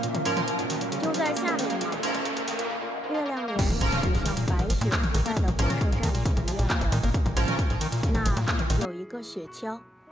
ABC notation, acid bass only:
X:1
M:4/4
L:1/16
Q:1/4=135
K:Bbm
V:1 name="Acid bass" clef=bass
B,, B,, A,, B,, B,, A,, E, B,, D, B,, F, B,, B, B,, E, B, | B,, B,, A,, B,, B,, A,, E, B,, D, B,, C, A,, F, B, B, B, | B,, B,, A,, B,, B,, A,, E, B,, D, B,, F, B,, B, B,, E, B, | B,, B,, A,, B,, z A,, E, B,, D, B,, F, B,, B, B,, E, B, |
B,, B,, A,, B,, B,, A,, E, B,, D, B,, F, B,, B, B,, E, B, |]